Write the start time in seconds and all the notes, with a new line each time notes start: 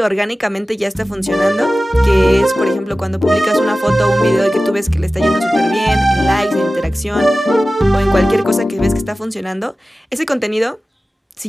0.95 G1
1.26 D4 F4 G4 A#4
1.31 D5
1.59 D4 F4 G4 A#4
1.93 C2 A#4
2.24 C4 E4 G4 A#4
2.42 C5
2.56 C4 E4 G4 A#4
2.91 F2
3.21 C4 D#4 F4 A4
3.27 D#5
3.54 C4 D#4 F4 A4 C5
3.88 A#1 C5
4.19 A#3 D4 F4 A4
4.38 D5
4.52 A#3 D4 F4 A4
4.87 D#2
5.19 A#3 D4 D#4 G4 D#5
5.41 F5
5.52 A#3 D4 D#4 G4 G5
5.72 A5
5.86 C2 G5
6.17 G3 C4 D#4 G4
6.37 D#5
6.50 G3 C4 D#4 G4 C5
6.83 D2
7.14 A3 C4 D4 F#4 D5
7.46 A3 C4 D4 F#4 A4
7.51 A4 A#4
7.64 A4
7.80 G1 G4
8.11 G3 A#3 D4 F4
8.44 G3 A#3 D4 F4
8.78 G1 G3 A#3 D4 F4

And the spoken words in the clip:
orgánicamente ya está funcionando que es, por ejemplo, cuando publicas una foto o un video y que tú ves que le está yendo súper bien, en likes, en interacción o en cualquier cosa que ves que está funcionando, ese contenido, si